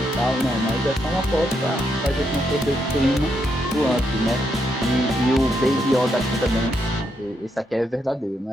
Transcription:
0.00 0.13 C3 medium
0.00 0.13 G3 medium
0.00 0.15 C4 loud
0.00 0.12 A4 medium
0.13 0.31 C2 medium
0.13 0.41 C3 medium
0.13 0.41 G3 medium
0.13 0.43 C4 loud
0.13 ride medium
0.40 0.59 C2 medium
0.40 0.69 C3 medium
0.40 0.69 G3 medium
0.40 0.70 C4 medium
0.40 snare loud
0.40 ride medium
0.69 0.86 C2 medium
0.69 0.95 C3 medium
0.69 0.96 G3 medium
0.69 0.97 C4 loud
0.69 ride medium
0.96 1.13 A1 medium
0.96 1.23 C3 medium
0.96 1.23 G3 medium
0.96 1.25 C4 medium
0.96 kick loud
0.96 ride medium
1.24 1.40 G2 medium
1.24 1.51 C3 medium
1.24 1.51 G3 medium
1.24 1.52 C4 medium
1.24 kick medium
1.24 ride medium
1.51 1.68 C3 medium
1.51 1.79 C3 medium
1.51 1.80 G3 loud
1.51 1.81 C4 loud
1.51 snare loud
1.51 ride loud
1.79 1.96 C2 medium
1.79 2.06 C3 medium
1.79 2.06 G3 medium
1.79 4.01 C4 medium
1.79 ride medium
2.06 2.23 F1 medium
2.06 2.34 F2 loud
2.06 2.35 C3 loud
2.06 2.35 F3 medium
2.06 2.22 D5 loud
2.06 kick loud
2.06 ride medium
2.22 3.02 E5 medium
2.34 2.50 F1 medium
2.34 2.62 F2 medium
2.34 2.63 C3 medium
2.34 2.63 F3 medium
2.34 ride medium
2.49 snare soft
2.61 2.78 F1 loud
2.61 2.89 F2 medium
2.61 2.89 C3 medium
2.61 2.90 F3 loud
2.61 snare loud
2.61 ride medium
2.89 3.05 F1 loud
2.89 3.17 F2 medium
2.89 3.17 C3 medium
2.89 3.18 F3 medium
2.89 ride medium
3.04 3.18 C5 loud
3.17 3.33 C2 medium
3.17 3.45 F2 medium
3.17 3.46 C3 medium
3.17 3.46 F3 medium
3.17 3.44 A4 medium
3.17 kick loud
3.17 ride medium
3.44 3.61 F1 medium
3.44 3.71 F2 medium
3.44 3.72 C3 medium
3.44 3.73 F3 medium
3.44 3.98 F4 medium
3.44 kick medium
3.44 ride medium
3.71 3.88 D2 medium
3.71 3.98 F2 medium
3.71 3.99 C3 loud
3.71 3.99 F3 loud
3.71 snare loud
3.71 ride loud
3.99 4.15 C2 medium
3.99 4.27 C3 medium
3.99 4.28 G3 loud
3.99 4.28 C4 loud
3.99 kick medium
3.99 ride medium
4.27 4.44 C2 medium
4.27 4.54 C3 medium
4.27 4.54 G3 loud
4.27 4.54 C4 loud
4.27 snare medium
4.53 4.70 C2 medium
4.53 4.81 C3 medium
4.53 4.82 G3 medium
4.53 4.82 C4 medium
4.53 snare medium
4.82 4.98 C2 medium
4.82 5.09 C3 medium
4.82 5.09 G3 loud
4.82 5.10 C4 loud
4.82 5.09 E5 medium
4.82 snare medium
5.09 5.26 C2 loud
5.09 5.35 C3 medium
5.09 5.36 G3 medium
5.09 5.36 C4 medium
5.09 5.23 G5 medium
5.09 snare medium
5.24 5.37 A5 medium
5.36 5.53 A1 medium
5.36 5.63 C3 medium
5.36 5.63 G3 medium
5.36 5.63 C4 medium
5.36 5.64 C6 medium
5.36 kick loud
5.36 snare medium
5.51 snare medium
5.64 5.81 G2 medium
5.64 5.91 C3 medium
5.64 5.91 G3 medium
5.64 5.92 C4 medium
5.64 5.92 C6 loud
5.64 snare medium
5.78 snare medium
5.92 6.09 C3 medium
5.92 6.18 C3 medium
5.92 6.18 G3 medium
5.92 6.19 C4 loud
5.92 snare loud
6.06 snare medium
6.19 6.36 C2 medium
6.19 6.45 C3 medium
6.19 6.45 G3 medium
6.19 6.45 C4 medium
6.19 snare loud
6.33 snare medium
6.46 6.62 A1 medium
6.46 6.63 A2 medium
6.46 6.63 E3 medium
6.46 6.64 A3 loud
6.46 kick medium
6.46 snare medium
6.73 6.99 A1 medium
6.73 6.96 A2 loud
6.73 6.96 E3 medium
6.73 6.96 A3 loud
6.73 kick loud
6.73 crash medium

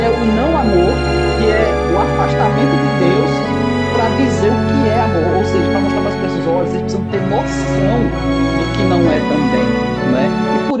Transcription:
0.00 3.39 C#2 medium
0.00 3.39 D3 medium
0.00 0.56 F3 loud
0.00 0.56 F3 medium
0.00 0.58 G#3 medium
0.00 0.58 B3 medium
0.00 3.40 B3 medium
0.00 0.59 D4 medium
0.00 0.62 F4 medium
0.00 0.59 G#4 medium
0.00 4.38 G#4 medium
0.00 3.40 D5 medium
0.00 0.56 F5 loud
0.00 3.40 G#6 medium
0.60 1.56 G#3 medium
0.60 1.56 B3 medium
0.60 1.56 D4 medium
0.60 1.58 F4 medium
0.60 1.58 F4 loud
0.60 1.56 G#4 medium
0.60 1.60 F5 loud
0.60 1.56 F6 loud
1.58 2.50 G#3 medium
1.58 2.50 B3 medium
1.58 2.50 D4 medium
1.58 2.29 D4 medium
1.58 2.29 D4 loud
1.58 2.50 G#4 medium
1.58 2.30 D5 loud
1.58 2.29 D6 loud
2.29 2.52 B3 medium
2.29 2.54 B4 medium
2.29 2.52 B5 loud
2.52 3.41 G#3 medium
2.52 3.41 B3 medium
2.52 3.44 C#4 medium
2.52 3.42 D4 medium
2.52 3.42 G#4 medium
2.52 3.44 C#5 loud
2.52 3.42 C#6 loud
3.43 7.07 F#1 medium
3.43 6.93 C#3 medium
3.43 4.35 F#3 medium
3.43 7.07 A3 medium
3.43 4.35 A3 medium
3.43 6.93 A3 medium
3.43 4.35 B3 loud
3.43 4.36 C#4 medium
3.43 4.36 A4 medium
3.43 4.35 B4 medium
3.43 6.95 C#5 medium
3.43 4.37 B5 loud
3.43 6.82 F#6 medium
4.36 5.26 F#3 medium
4.36 5.28 A3 loud
4.36 5.26 A3 medium
4.36 5.28 A3 medium
4.36 5.27 C#4 medium
4.36 6.95 F#4 medium
4.36 5.27 A4 medium
4.36 5.30 A4 medium
4.36 5.29 A5 loud
5.27 7.07 F#3 medium
5.27 7.07 A3 medium
5.27 6.64 C#4 loud
5.27 7.07 C#4 medium
5.27 6.61 C#4 medium
5.27 7.07 A4 medium
5.27 6.64 C#5 loud
5.27 6.64 C#6 loud
7.10 9.01 A#1 medium
7.10 8.08 C#3 loud
7.10 8.09 C#3 loud
7.10 9.00 E3 medium
7.10 8.10 F#3 medium
7.10 9.00 F#3 medium
7.10 7.28 F#3 medium
7.10 8.10 C#4 medium
7.10 8.14 C#4 medium
7.10 8.10 E4 medium
7.10 10.71 F#4 medium
7.10 8.10 F#4 medium
7.10 8.08 C#5 loud
7.10 7.28 E5 medium
7.10 7.23 F#6 medium
7.61 7.77 F#3 medium
7.61 7.79 E5 medium
7.61 7.73 F#6 medium
8.11 8.28 F#3 medium
8.11 9.03 F#3 medium
8.11 9.04 C#4 loud
8.11 8.58 C#4 medium
8.11 9.03 C#4 medium
8.11 9.03 E4 medium
8.11 9.03 F#4 medium
8.11 9.06 C#5 loud
8.11 8.30 E5 medium
8.11 9.02 C#6 loud
8.11 8.24 F#6 medium
8.59 8.75 F#3 medium
8.59 9.04 B3 medium
8.59 8.77 E5 medium
8.59 8.70 F#6 medium
9.04 10.71 B1 medium
9.04 10.71 D3 medium
9.04 9.20 F#3 medium
9.04 9.95 F#3 medium
9.04 9.96 A3 medium
9.04 10.71 A3 medium
9.04 9.96 B3 loud
9.04 9.96 B3 medium
9.04 9.96 D4 medium
9.04 9.95 F#4 medium
9.04 9.98 B4 loud
9.04 9.22 D5 medium
9.04 9.97 B5 loud
9.04 9.16 A6 medium
9.50 9.66 F#3 medium
9.50 9.68 D5 medium
9.50 9.62 A6 medium
9.96 10.13 F#3 medium
9.96 10.71 F#3 medium
9.96 10.71 A3 medium
9.96 10.71 D4 medium
9.96 10.71 F#4 medium
9.96 10.71 A4 loud
9.96 10.13 D5 medium
9.96 10.71 A5 loud
9.96 10.08 A6 medium
10.44 10.60 F#3 medium
10.44 10.60 D5 medium
10.44 10.54 A6 medium

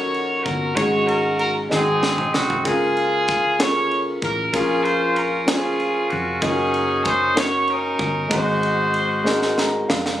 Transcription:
0.00 0.42 A#1 loud
0.00 0.79 A#2 medium
0.00 0.79 A#3 medium
0.00 0.76 C#4 medium
0.00 0.77 D#4 medium
0.00 0.74 F#4 medium
0.00 0.78 F#4 medium
0.00 0.79 A4 medium
0.00 0.79 A#4 medium
0.00 0.42 C#5 loud
0.14 ride soft
0.44 0.75 G1 medium
0.44 0.76 A#4 loud
0.44 kick medium
0.44 ride soft
0.75 1.67 G#1 loud
0.75 1.67 G#2 medium
0.75 1.58 G#3 medium
0.75 1.59 C#4 medium
0.75 1.59 D#4 medium
0.75 1.60 F#4 medium
0.75 1.56 F#4 medium
0.75 1.60 G#4 medium
0.75 1.08 C#5 loud
0.75 kick medium
0.75 ride medium
1.07 1.38 A#4 medium
1.07 ride soft
1.39 1.54 A#4 medium
1.39 ride soft
1.69 2.30 G#1 loud
1.69 2.61 G#2 medium
1.69 2.52 G#3 medium
1.69 2.53 C4 medium
1.69 2.53 D#4 medium
1.69 2.54 F#4 medium
1.69 2.54 G#4 medium
1.69 snare medium
1.73 2.63 C4 medium
1.73 2.63 D#4 medium
1.73 2.31 G#4 loud
2.03 snare medium
2.18 mid tom medium
2.34 2.64 C2 medium
2.34 2.65 F#4 medium
2.34 snare medium
2.50 floor tom medium
2.64 4.18 C#2 loud
2.64 3.55 C#3 medium
2.64 3.47 A#3 medium
2.64 3.47 C#4 medium
2.64 3.47 F4 medium
2.64 3.48 G#4 medium
2.64 3.60 G#4 loud
2.64 3.48 A#4 medium
2.64 kick loud
2.64 ride medium
2.69 3.57 F4 medium
2.97 ride soft
3.28 kick medium
3.28 ride soft
3.58 4.41 A#3 medium
3.58 4.41 C#4 medium
3.58 4.42 F4 medium
3.58 4.42 G#4 medium
3.58 3.67 A4 medium
3.58 3.96 C#5 loud
3.58 snare loud
3.58 ride medium
3.68 4.46 A#4 medium
3.91 ride soft
4.22 4.51 A1 medium
4.22 4.52 A#4 medium
4.22 kick medium
4.22 ride soft
4.52 6.07 A#1 loud
4.52 5.44 A#2 medium
4.52 5.35 A#3 medium
4.52 5.36 C#4 medium
4.52 5.36 F4 medium
4.52 5.45 F4 medium
4.52 4.85 G#4 medium
4.52 5.36 G#4 medium
4.52 5.37 A#4 medium
4.52 kick loud
4.52 ride medium
4.57 5.45 C#4 medium
4.84 5.16 C5 medium
4.84 ride soft
5.16 5.48 A#4 medium
5.16 ride soft
5.46 6.29 A#3 medium
5.46 6.29 C#4 medium
5.46 6.30 F4 medium
5.46 6.30 G#4 medium
5.46 6.11 G#4 medium
5.46 6.30 C5 medium
5.46 snare loud
5.46 ride medium
5.50 6.39 C#4 medium
5.50 6.40 F4 medium
5.80 ride soft
6.10 6.40 F1 medium
6.10 6.42 F#4 medium
6.10 ride soft
6.41 7.96 F#1 loud
6.41 7.24 A#3 medium
6.41 7.24 C#4 medium
6.41 7.34 C#4 medium
6.41 7.25 D#4 medium
6.41 6.49 F4 medium
6.41 7.05 G#4 medium
6.41 7.25 A#4 medium
6.41 kick medium
6.41 ride medium
6.45 7.34 D#4 medium
6.50 7.28 F#4 medium
6.74 ride soft
7.05 7.37 C5 medium
7.05 kick medium
7.05 ride soft
7.34 8.18 A#3 medium
7.34 8.18 C#4 medium
7.34 8.19 D#4 medium
7.34 8.19 F#4 medium
7.34 8.20 A#4 medium
7.34 7.69 C#5 loud
7.34 snare loud
7.34 ride medium
7.68 8.28 D#4 medium
7.68 8.32 A#4 loud
7.68 ride soft
7.72 8.29 C#4 medium
7.99 8.28 G1 loud
7.99 kick medium
7.99 ride soft
8.28 9.85 G#1 loud
8.28 9.21 G#2 medium
8.28 9.12 G#3 medium
8.28 8.37 B3 medium
8.28 9.13 D#4 medium
8.28 9.14 F#4 medium
8.28 9.14 G#4 medium
8.28 kick loud
8.28 ride medium
8.34 9.16 C4 medium
8.34 9.55 D#4 medium
8.34 9.55 F#4 medium
8.34 9.59 C5 medium
8.63 ride soft
8.94 ride soft
9.24 10.07 G#3 medium
9.24 10.08 C4 medium
9.24 10.08 D#4 medium
9.24 10.09 F#4 medium
9.24 10.09 A#4 medium
9.24 snare medium
9.42 snare soft
9.58 9.87 A#5 medium
9.58 snare medium
9.89 10.18 F1 medium
9.89 10.18 F5 medium
9.89 snare medium
10.06 snare medium

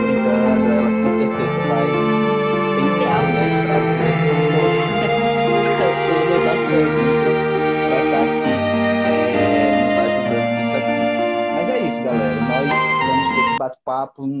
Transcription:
0.00 0.43 E2 soft
0.00 1.31 A3 medium
0.00 0.34 C4 soft
0.00 0.46 A#4 soft
0.00 0.47 C5 medium
0.00 1.31 C5 soft
0.16 0.43 G4 soft
0.16 0.43 A#4 soft
0.45 1.32 F2 soft
0.45 4.00 A4 soft
0.45 0.75 A4 soft
0.75 1.23 C4 soft
0.75 0.84 G4 soft
1.06 1.32 F4 soft
1.06 1.14 F4 soft
1.06 1.32 A4 soft
1.34 3.08 D2 soft
1.34 1.92 F3 medium
1.34 3.13 A4 medium
1.34 3.09 D5 soft
1.64 2.12 D4 soft
1.93 2.24 A3 medium
1.93 2.41 F4 soft
2.23 2.81 G3 medium
2.23 2.71 A4 soft
2.53 3.00 F4 soft
2.82 3.13 F3 medium
2.82 3.12 D4 soft
3.11 3.98 C#2 medium
3.11 4.88 E3 medium
3.11 3.40 G4 medium
3.11 4.03 G5 medium
3.41 3.70 E4 medium
3.41 3.89 E4 soft
3.70 3.98 G4 soft
3.70 3.78 A4 medium
3.70 3.98 A4 soft
4.00 4.86 D2 medium
4.00 4.31 G4 medium
4.00 4.90 A4 medium
4.00 6.65 F5 medium
4.30 4.77 D4 soft
4.30 4.59 F4 medium
4.59 4.86 F4 soft
4.59 6.62 G#4 medium
4.59 4.86 A4 soft
4.88 6.61 D2 medium
4.88 5.50 G#3 medium
4.88 8.43 A#4 medium
5.17 5.65 A#3 soft
5.47 5.95 F4 soft
5.47 5.76 G#4 medium
5.77 6.38 G4 medium
5.77 6.25 A#4 medium
6.08 6.54 F4 soft
6.36 6.66 A#3 soft
6.36 6.64 F4 medium
6.65 8.40 D#2 medium
6.65 6.94 D#4 medium
6.65 8.40 G4 medium
6.65 8.40 G5 medium
6.94 7.43 A#3 soft
6.94 7.23 F4 medium
7.24 7.73 D#4 soft
7.24 7.32 G4 medium
7.53 8.41 D#4 medium
7.53 8.02 G4 soft
7.84 8.32 D#4 soft
8.15 8.44 A#3 soft
8.43 9.31 G2 soft
8.43 9.04 A#3 medium
8.43 9.36 G4 medium
8.43 9.30 D#5 soft
8.43 9.35 G5 soft
8.73 9.22 A#3 soft
9.03 9.35 D#4 medium
9.03 9.31 D#4 soft
9.03 9.31 G4 soft
9.33 10.23 G#2 soft
9.33 9.94 D4 medium
9.33 10.27 F4 soft
9.33 10.26 D#5 soft
9.33 10.25 F5 soft
9.65 10.14 C4 soft
9.95 10.03 C4 soft
9.95 10.23 D#4 soft
9.95 10.23 F4 soft
10.24 12.06 A#2 soft
10.24 11.76 A#3 medium
10.24 11.64 D4 soft
10.24 11.89 D5 soft
10.24 11.87 F5 soft
10.57 11.06 A#3 soft
10.88 11.37 D4 soft
11.18 11.68 F4 soft
11.49 11.98 D4 soft
11.81 12.11 A#3 soft
12.10 12.98 D#2 soft
12.10 12.71 G4 medium
12.10 12.73 G5 medium
12.41 12.89 A#3 soft
12.70 12.92 A#3 soft
12.70 12.92 D#4 soft
12.70 12.98 D#4 soft
12.70 12.98 G4 soft
12.70 13.01 C5 medium
12.70 13.02 C6 medium
13.00 13.58 F2 soft
13.00 13.30 A#4 soft
13.00 13.30 A#5 medium
13.30 13.58 A#3 soft
13.30 13.47 C5 medium
13.30 13.48 C6 medium
13.45 13.58 A#4 medium
13.45 13.58 A#5 medium

